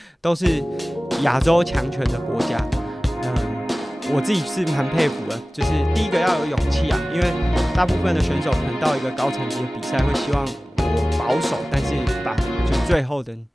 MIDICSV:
0, 0, Header, 1, 5, 480
1, 0, Start_track
1, 0, Tempo, 645161
1, 342, Time_signature, 4, 2, 24, 8
1, 9641, End_track
2, 0, Start_track
2, 0, Title_t, "Nylon-string guitar"
2, 0, Program_c, 0, 24
2, 352, Note_on_c, 0, 68, 101
2, 698, Note_off_c, 0, 68, 0
2, 709, Note_on_c, 0, 70, 71
2, 928, Note_off_c, 0, 70, 0
2, 1295, Note_on_c, 0, 66, 77
2, 1514, Note_off_c, 0, 66, 0
2, 1555, Note_on_c, 0, 65, 75
2, 1766, Note_off_c, 0, 65, 0
2, 1783, Note_on_c, 0, 63, 72
2, 1999, Note_off_c, 0, 63, 0
2, 4171, Note_on_c, 0, 68, 101
2, 4527, Note_off_c, 0, 68, 0
2, 4555, Note_on_c, 0, 70, 82
2, 4771, Note_off_c, 0, 70, 0
2, 5153, Note_on_c, 0, 66, 80
2, 5364, Note_off_c, 0, 66, 0
2, 5387, Note_on_c, 0, 65, 80
2, 5598, Note_off_c, 0, 65, 0
2, 5601, Note_on_c, 0, 63, 77
2, 5827, Note_off_c, 0, 63, 0
2, 8031, Note_on_c, 0, 68, 99
2, 8377, Note_off_c, 0, 68, 0
2, 8404, Note_on_c, 0, 70, 77
2, 8616, Note_off_c, 0, 70, 0
2, 8987, Note_on_c, 0, 66, 84
2, 9201, Note_off_c, 0, 66, 0
2, 9215, Note_on_c, 0, 65, 82
2, 9435, Note_off_c, 0, 65, 0
2, 9462, Note_on_c, 0, 63, 76
2, 9641, Note_off_c, 0, 63, 0
2, 9641, End_track
3, 0, Start_track
3, 0, Title_t, "String section"
3, 0, Program_c, 1, 48
3, 338, Note_on_c, 1, 39, 87
3, 339, Note_on_c, 1, 54, 81
3, 341, Note_on_c, 1, 58, 85
3, 343, Note_on_c, 1, 61, 85
3, 344, Note_on_c, 1, 65, 102
3, 1009, Note_off_c, 1, 39, 0
3, 1009, Note_off_c, 1, 54, 0
3, 1010, Note_off_c, 1, 58, 0
3, 1011, Note_off_c, 1, 61, 0
3, 1012, Note_off_c, 1, 65, 0
3, 1055, Note_on_c, 1, 39, 89
3, 1057, Note_on_c, 1, 54, 78
3, 1058, Note_on_c, 1, 58, 84
3, 1060, Note_on_c, 1, 61, 86
3, 1062, Note_on_c, 1, 65, 97
3, 1505, Note_off_c, 1, 39, 0
3, 1506, Note_off_c, 1, 54, 0
3, 1506, Note_off_c, 1, 58, 0
3, 1507, Note_off_c, 1, 61, 0
3, 1508, Note_off_c, 1, 65, 0
3, 1547, Note_on_c, 1, 39, 96
3, 1548, Note_on_c, 1, 54, 94
3, 1549, Note_on_c, 1, 58, 84
3, 1551, Note_on_c, 1, 61, 86
3, 1553, Note_on_c, 1, 65, 102
3, 1990, Note_off_c, 1, 39, 0
3, 1991, Note_off_c, 1, 54, 0
3, 1992, Note_off_c, 1, 58, 0
3, 1993, Note_off_c, 1, 61, 0
3, 1994, Note_off_c, 1, 65, 0
3, 2022, Note_on_c, 1, 56, 79
3, 2023, Note_on_c, 1, 60, 68
3, 2025, Note_on_c, 1, 63, 70
3, 2027, Note_on_c, 1, 65, 78
3, 2245, Note_off_c, 1, 56, 0
3, 2246, Note_off_c, 1, 60, 0
3, 2247, Note_off_c, 1, 63, 0
3, 2248, Note_off_c, 1, 65, 0
3, 2261, Note_on_c, 1, 56, 90
3, 2263, Note_on_c, 1, 60, 87
3, 2265, Note_on_c, 1, 63, 86
3, 2267, Note_on_c, 1, 65, 105
3, 2930, Note_off_c, 1, 56, 0
3, 2931, Note_off_c, 1, 60, 0
3, 2932, Note_off_c, 1, 63, 0
3, 2933, Note_off_c, 1, 65, 0
3, 2982, Note_on_c, 1, 56, 87
3, 2983, Note_on_c, 1, 60, 83
3, 2986, Note_on_c, 1, 63, 81
3, 2988, Note_on_c, 1, 65, 94
3, 3428, Note_off_c, 1, 56, 0
3, 3429, Note_off_c, 1, 60, 0
3, 3430, Note_off_c, 1, 63, 0
3, 3431, Note_off_c, 1, 65, 0
3, 3453, Note_on_c, 1, 56, 99
3, 3454, Note_on_c, 1, 60, 84
3, 3456, Note_on_c, 1, 63, 86
3, 3459, Note_on_c, 1, 65, 96
3, 3903, Note_off_c, 1, 56, 0
3, 3904, Note_off_c, 1, 60, 0
3, 3905, Note_off_c, 1, 63, 0
3, 3906, Note_off_c, 1, 65, 0
3, 4178, Note_on_c, 1, 39, 88
3, 4180, Note_on_c, 1, 54, 81
3, 4182, Note_on_c, 1, 58, 88
3, 4184, Note_on_c, 1, 61, 87
3, 4185, Note_on_c, 1, 65, 100
3, 4849, Note_off_c, 1, 39, 0
3, 4850, Note_off_c, 1, 54, 0
3, 4851, Note_off_c, 1, 58, 0
3, 4852, Note_off_c, 1, 61, 0
3, 4852, Note_off_c, 1, 65, 0
3, 4897, Note_on_c, 1, 39, 95
3, 4898, Note_on_c, 1, 54, 80
3, 4900, Note_on_c, 1, 58, 82
3, 4902, Note_on_c, 1, 61, 88
3, 4902, Note_on_c, 1, 65, 97
3, 5345, Note_off_c, 1, 39, 0
3, 5346, Note_off_c, 1, 54, 0
3, 5347, Note_off_c, 1, 58, 0
3, 5348, Note_off_c, 1, 61, 0
3, 5348, Note_off_c, 1, 65, 0
3, 5389, Note_on_c, 1, 39, 96
3, 5390, Note_on_c, 1, 54, 96
3, 5391, Note_on_c, 1, 58, 84
3, 5393, Note_on_c, 1, 61, 86
3, 5394, Note_on_c, 1, 65, 101
3, 5831, Note_off_c, 1, 39, 0
3, 5832, Note_off_c, 1, 54, 0
3, 5833, Note_off_c, 1, 58, 0
3, 5833, Note_off_c, 1, 61, 0
3, 5834, Note_off_c, 1, 65, 0
3, 5862, Note_on_c, 1, 56, 77
3, 5865, Note_on_c, 1, 60, 68
3, 5866, Note_on_c, 1, 63, 70
3, 5868, Note_on_c, 1, 65, 79
3, 6085, Note_off_c, 1, 56, 0
3, 6086, Note_off_c, 1, 60, 0
3, 6087, Note_off_c, 1, 63, 0
3, 6088, Note_off_c, 1, 65, 0
3, 6101, Note_on_c, 1, 56, 90
3, 6103, Note_on_c, 1, 60, 87
3, 6105, Note_on_c, 1, 63, 85
3, 6107, Note_on_c, 1, 65, 104
3, 6770, Note_off_c, 1, 56, 0
3, 6771, Note_off_c, 1, 60, 0
3, 6772, Note_off_c, 1, 63, 0
3, 6773, Note_off_c, 1, 65, 0
3, 6823, Note_on_c, 1, 56, 90
3, 6825, Note_on_c, 1, 60, 82
3, 6827, Note_on_c, 1, 63, 81
3, 6829, Note_on_c, 1, 65, 97
3, 7268, Note_off_c, 1, 56, 0
3, 7269, Note_off_c, 1, 60, 0
3, 7270, Note_off_c, 1, 63, 0
3, 7272, Note_off_c, 1, 65, 0
3, 7293, Note_on_c, 1, 56, 97
3, 7294, Note_on_c, 1, 60, 83
3, 7296, Note_on_c, 1, 63, 91
3, 7299, Note_on_c, 1, 65, 97
3, 7744, Note_off_c, 1, 56, 0
3, 7744, Note_off_c, 1, 60, 0
3, 7745, Note_off_c, 1, 63, 0
3, 7746, Note_off_c, 1, 65, 0
3, 8018, Note_on_c, 1, 39, 90
3, 8020, Note_on_c, 1, 54, 83
3, 8021, Note_on_c, 1, 58, 89
3, 8023, Note_on_c, 1, 61, 88
3, 8024, Note_on_c, 1, 65, 103
3, 8689, Note_off_c, 1, 39, 0
3, 8690, Note_off_c, 1, 54, 0
3, 8690, Note_off_c, 1, 58, 0
3, 8691, Note_off_c, 1, 61, 0
3, 8692, Note_off_c, 1, 65, 0
3, 8738, Note_on_c, 1, 39, 96
3, 8738, Note_on_c, 1, 54, 85
3, 8740, Note_on_c, 1, 58, 84
3, 8742, Note_on_c, 1, 61, 92
3, 8743, Note_on_c, 1, 65, 104
3, 9186, Note_off_c, 1, 39, 0
3, 9186, Note_off_c, 1, 54, 0
3, 9187, Note_off_c, 1, 58, 0
3, 9188, Note_off_c, 1, 61, 0
3, 9188, Note_off_c, 1, 65, 0
3, 9230, Note_on_c, 1, 39, 100
3, 9231, Note_on_c, 1, 54, 95
3, 9232, Note_on_c, 1, 58, 85
3, 9234, Note_on_c, 1, 61, 87
3, 9235, Note_on_c, 1, 65, 103
3, 9641, Note_off_c, 1, 39, 0
3, 9641, Note_off_c, 1, 54, 0
3, 9641, Note_off_c, 1, 58, 0
3, 9641, Note_off_c, 1, 61, 0
3, 9641, Note_off_c, 1, 65, 0
3, 9641, End_track
4, 0, Start_track
4, 0, Title_t, "Analog synth bass"
4, 0, Program_c, 2, 38
4, 4187, Note_on_c, 2, 39, 111
4, 4477, Note_off_c, 2, 39, 0
4, 4895, Note_on_c, 2, 37, 95
4, 5086, Note_off_c, 2, 37, 0
4, 5521, Note_on_c, 2, 34, 86
4, 5707, Note_off_c, 2, 34, 0
4, 5872, Note_on_c, 2, 41, 101
4, 6245, Note_off_c, 2, 41, 0
4, 6346, Note_on_c, 2, 39, 93
4, 6449, Note_off_c, 2, 39, 0
4, 7435, Note_on_c, 2, 36, 90
4, 7519, Note_off_c, 2, 36, 0
4, 8026, Note_on_c, 2, 39, 113
4, 8317, Note_off_c, 2, 39, 0
4, 8735, Note_on_c, 2, 37, 101
4, 8926, Note_off_c, 2, 37, 0
4, 9361, Note_on_c, 2, 34, 85
4, 9547, Note_off_c, 2, 34, 0
4, 9641, End_track
5, 0, Start_track
5, 0, Title_t, "Drums"
5, 343, Note_on_c, 9, 36, 114
5, 349, Note_on_c, 9, 42, 96
5, 418, Note_off_c, 9, 36, 0
5, 423, Note_off_c, 9, 42, 0
5, 588, Note_on_c, 9, 42, 75
5, 663, Note_off_c, 9, 42, 0
5, 824, Note_on_c, 9, 42, 90
5, 827, Note_on_c, 9, 38, 101
5, 828, Note_on_c, 9, 40, 81
5, 898, Note_off_c, 9, 42, 0
5, 901, Note_off_c, 9, 38, 0
5, 902, Note_off_c, 9, 40, 0
5, 1052, Note_on_c, 9, 36, 92
5, 1070, Note_on_c, 9, 42, 79
5, 1126, Note_off_c, 9, 36, 0
5, 1144, Note_off_c, 9, 42, 0
5, 1300, Note_on_c, 9, 36, 89
5, 1310, Note_on_c, 9, 42, 89
5, 1375, Note_off_c, 9, 36, 0
5, 1384, Note_off_c, 9, 42, 0
5, 1530, Note_on_c, 9, 36, 94
5, 1550, Note_on_c, 9, 42, 68
5, 1605, Note_off_c, 9, 36, 0
5, 1625, Note_off_c, 9, 42, 0
5, 1782, Note_on_c, 9, 38, 112
5, 1783, Note_on_c, 9, 40, 91
5, 1790, Note_on_c, 9, 42, 88
5, 1856, Note_off_c, 9, 38, 0
5, 1858, Note_off_c, 9, 40, 0
5, 1864, Note_off_c, 9, 42, 0
5, 1927, Note_on_c, 9, 36, 88
5, 2001, Note_off_c, 9, 36, 0
5, 2023, Note_on_c, 9, 42, 74
5, 2029, Note_on_c, 9, 36, 91
5, 2098, Note_off_c, 9, 42, 0
5, 2104, Note_off_c, 9, 36, 0
5, 2263, Note_on_c, 9, 36, 110
5, 2269, Note_on_c, 9, 42, 95
5, 2338, Note_off_c, 9, 36, 0
5, 2343, Note_off_c, 9, 42, 0
5, 2399, Note_on_c, 9, 42, 50
5, 2474, Note_off_c, 9, 42, 0
5, 2503, Note_on_c, 9, 36, 94
5, 2509, Note_on_c, 9, 42, 73
5, 2577, Note_off_c, 9, 36, 0
5, 2584, Note_off_c, 9, 42, 0
5, 2745, Note_on_c, 9, 42, 93
5, 2748, Note_on_c, 9, 38, 102
5, 2750, Note_on_c, 9, 40, 82
5, 2820, Note_off_c, 9, 42, 0
5, 2823, Note_off_c, 9, 38, 0
5, 2824, Note_off_c, 9, 40, 0
5, 2991, Note_on_c, 9, 42, 79
5, 3066, Note_off_c, 9, 42, 0
5, 3231, Note_on_c, 9, 42, 94
5, 3305, Note_off_c, 9, 42, 0
5, 3472, Note_on_c, 9, 42, 69
5, 3547, Note_off_c, 9, 42, 0
5, 3704, Note_on_c, 9, 38, 113
5, 3705, Note_on_c, 9, 40, 90
5, 3712, Note_on_c, 9, 42, 91
5, 3778, Note_off_c, 9, 38, 0
5, 3780, Note_off_c, 9, 40, 0
5, 3786, Note_off_c, 9, 42, 0
5, 3945, Note_on_c, 9, 42, 74
5, 4019, Note_off_c, 9, 42, 0
5, 4184, Note_on_c, 9, 36, 114
5, 4191, Note_on_c, 9, 42, 94
5, 4259, Note_off_c, 9, 36, 0
5, 4265, Note_off_c, 9, 42, 0
5, 4431, Note_on_c, 9, 42, 76
5, 4505, Note_off_c, 9, 42, 0
5, 4560, Note_on_c, 9, 38, 37
5, 4634, Note_off_c, 9, 38, 0
5, 4665, Note_on_c, 9, 42, 92
5, 4668, Note_on_c, 9, 38, 102
5, 4669, Note_on_c, 9, 40, 82
5, 4739, Note_off_c, 9, 42, 0
5, 4742, Note_off_c, 9, 38, 0
5, 4744, Note_off_c, 9, 40, 0
5, 4893, Note_on_c, 9, 36, 92
5, 4911, Note_on_c, 9, 42, 78
5, 4967, Note_off_c, 9, 36, 0
5, 4985, Note_off_c, 9, 42, 0
5, 5141, Note_on_c, 9, 36, 93
5, 5150, Note_on_c, 9, 42, 94
5, 5215, Note_off_c, 9, 36, 0
5, 5224, Note_off_c, 9, 42, 0
5, 5371, Note_on_c, 9, 36, 100
5, 5391, Note_on_c, 9, 42, 67
5, 5445, Note_off_c, 9, 36, 0
5, 5466, Note_off_c, 9, 42, 0
5, 5623, Note_on_c, 9, 38, 113
5, 5624, Note_on_c, 9, 40, 91
5, 5631, Note_on_c, 9, 42, 91
5, 5697, Note_off_c, 9, 38, 0
5, 5699, Note_off_c, 9, 40, 0
5, 5705, Note_off_c, 9, 42, 0
5, 5767, Note_on_c, 9, 36, 90
5, 5842, Note_off_c, 9, 36, 0
5, 5865, Note_on_c, 9, 42, 73
5, 5870, Note_on_c, 9, 36, 92
5, 5939, Note_off_c, 9, 42, 0
5, 5944, Note_off_c, 9, 36, 0
5, 6103, Note_on_c, 9, 36, 114
5, 6109, Note_on_c, 9, 42, 96
5, 6178, Note_off_c, 9, 36, 0
5, 6184, Note_off_c, 9, 42, 0
5, 6343, Note_on_c, 9, 36, 100
5, 6349, Note_on_c, 9, 42, 76
5, 6417, Note_off_c, 9, 36, 0
5, 6424, Note_off_c, 9, 42, 0
5, 6585, Note_on_c, 9, 42, 95
5, 6588, Note_on_c, 9, 38, 100
5, 6590, Note_on_c, 9, 40, 83
5, 6659, Note_off_c, 9, 42, 0
5, 6662, Note_off_c, 9, 38, 0
5, 6664, Note_off_c, 9, 40, 0
5, 6830, Note_on_c, 9, 42, 79
5, 6904, Note_off_c, 9, 42, 0
5, 7070, Note_on_c, 9, 42, 93
5, 7144, Note_off_c, 9, 42, 0
5, 7311, Note_on_c, 9, 42, 69
5, 7385, Note_off_c, 9, 42, 0
5, 7432, Note_on_c, 9, 36, 92
5, 7506, Note_off_c, 9, 36, 0
5, 7542, Note_on_c, 9, 38, 115
5, 7544, Note_on_c, 9, 40, 92
5, 7550, Note_on_c, 9, 42, 92
5, 7617, Note_off_c, 9, 38, 0
5, 7618, Note_off_c, 9, 40, 0
5, 7625, Note_off_c, 9, 42, 0
5, 7687, Note_on_c, 9, 36, 89
5, 7761, Note_off_c, 9, 36, 0
5, 7784, Note_on_c, 9, 42, 75
5, 7859, Note_off_c, 9, 42, 0
5, 8023, Note_on_c, 9, 36, 120
5, 8029, Note_on_c, 9, 42, 97
5, 8098, Note_off_c, 9, 36, 0
5, 8103, Note_off_c, 9, 42, 0
5, 8159, Note_on_c, 9, 42, 52
5, 8234, Note_off_c, 9, 42, 0
5, 8269, Note_on_c, 9, 42, 76
5, 8344, Note_off_c, 9, 42, 0
5, 8400, Note_on_c, 9, 38, 38
5, 8474, Note_off_c, 9, 38, 0
5, 8505, Note_on_c, 9, 42, 94
5, 8508, Note_on_c, 9, 38, 101
5, 8510, Note_on_c, 9, 40, 83
5, 8580, Note_off_c, 9, 42, 0
5, 8583, Note_off_c, 9, 38, 0
5, 8584, Note_off_c, 9, 40, 0
5, 8733, Note_on_c, 9, 36, 94
5, 8751, Note_on_c, 9, 42, 82
5, 8807, Note_off_c, 9, 36, 0
5, 8825, Note_off_c, 9, 42, 0
5, 8981, Note_on_c, 9, 36, 94
5, 8990, Note_on_c, 9, 42, 92
5, 9055, Note_off_c, 9, 36, 0
5, 9065, Note_off_c, 9, 42, 0
5, 9211, Note_on_c, 9, 36, 101
5, 9232, Note_on_c, 9, 42, 69
5, 9285, Note_off_c, 9, 36, 0
5, 9306, Note_off_c, 9, 42, 0
5, 9463, Note_on_c, 9, 38, 114
5, 9464, Note_on_c, 9, 40, 91
5, 9471, Note_on_c, 9, 42, 92
5, 9537, Note_off_c, 9, 38, 0
5, 9539, Note_off_c, 9, 40, 0
5, 9545, Note_off_c, 9, 42, 0
5, 9607, Note_on_c, 9, 36, 88
5, 9641, Note_off_c, 9, 36, 0
5, 9641, End_track
0, 0, End_of_file